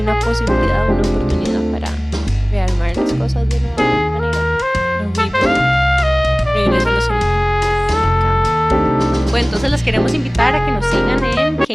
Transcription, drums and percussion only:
0.21 hi-hat pedal, ride
0.47 kick, ride
1.04 cross-stick, hi-hat pedal, ride
1.30 ride
1.45 ride
1.86 hi-hat pedal, ride
2.12 snare, ride
2.27 ride
2.68 cross-stick, hi-hat pedal, ride
2.94 ride
3.09 ride
3.51 hi-hat pedal, ride
3.78 ride
4.33 cross-stick, hi-hat pedal, ride
4.59 ride
4.74 ride
5.15 hi-hat pedal, ride
5.41 snare, ride
5.55 ride
5.98 cross-stick, hi-hat pedal, ride
6.24 ride
6.39 ride
6.80 hi-hat pedal, ride
7.21 ride
7.62 cross-stick, hi-hat pedal, ride
7.88 snare, ride
8.45 hi-hat pedal, ride
8.70 kick, ride
8.99 snare
9.13 snare
9.26 snare, hi-hat pedal
9.40 snare
9.54 snare
9.68 kick, crash
10.08 hi-hat pedal, ride
10.35 kick, ride
10.91 cross-stick, hi-hat pedal, ride
11.18 ride
11.32 ride

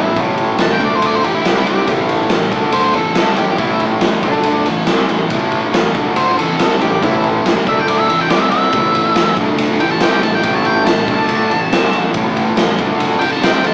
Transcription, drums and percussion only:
0.16 kick, ride
0.37 ride
0.58 snare, ride
0.80 kick, ride
1.02 ride
1.24 ride
1.45 snare, ride
1.67 ride
1.87 kick, ride
2.09 ride
2.30 snare, ride
2.52 kick, ride
2.72 ride
2.93 ride
3.15 snare, ride
3.36 snare, ride
3.58 kick, ride
3.80 ride
4.01 snare, ride
4.23 kick, ride
4.43 ride
4.66 ride
4.87 snare, ride
5.09 ride
5.30 kick, ride
5.52 ride
5.74 snare, ride
5.95 kick, ride
6.16 ride
6.39 ride
6.59 snare, ride
6.81 snare, ride
7.03 kick, ride
7.24 ride
7.46 snare, ride
7.67 kick, ride
7.88 ride
8.10 ride
8.30 snare, ride
8.51 snare, ride
8.73 kick, ride
8.95 ride
9.16 snare, ride
9.36 kick, ride
9.58 ride
9.80 ride
10.00 snare, ride
10.23 snare, ride
10.43 kick, ride
10.65 ride
10.86 snare, ride
11.08 kick, ride
11.29 ride
11.51 ride
11.72 snare, ride
11.93 ride
12.14 kick, ride
12.37 ride
12.57 snare, ride
12.79 kick, ride
13.00 ride
13.21 ride
13.43 snare, ride
13.64 ride

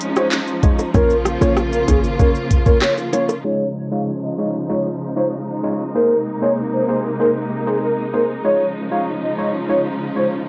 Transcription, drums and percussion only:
0.01 closed hi-hat, shaker
0.16 cross-stick, shaker
0.32 clap, shaker
0.47 shaker
0.63 kick, closed hi-hat, low bongo, shaker
0.79 high bongo, shaker
0.94 kick, high bongo, shaker
1.10 shaker
1.25 cross-stick, closed hi-hat, shaker
1.41 high bongo, shaker
1.57 cross-stick, shaker
1.73 shaker
1.88 kick, closed hi-hat, high bongo, low bongo, shaker
2.04 shaker
2.19 kick, high bongo, shaker
2.35 shaker
2.51 kick, closed hi-hat, shaker
2.66 kick, shaker
2.82 cross-stick, clap, shaker
2.98 high bongo, shaker
3.13 closed hi-hat, low bongo, shaker
3.29 high bongo, shaker

